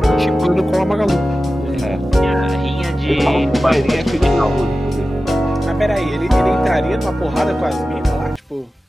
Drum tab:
CC |------------|------------|x-----------|------------|
HH |x-x-x-x-x-x-|x-x-x-------|--x-x-x-x-x-|x-x-x-x-x-x-|
SD |------r-----|--r---o-oooo|------r-----|------r-----|
BD |o-----------|o-----------|o-----------|o---------o-|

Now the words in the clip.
fica chipando com a Magalu, inclusive. É. Rinha de. Ele falou que o Baianinho é filho dos duas, inclusive. Mas peraí, ele, ele entraria numa porrada com as minas lá? Tipo,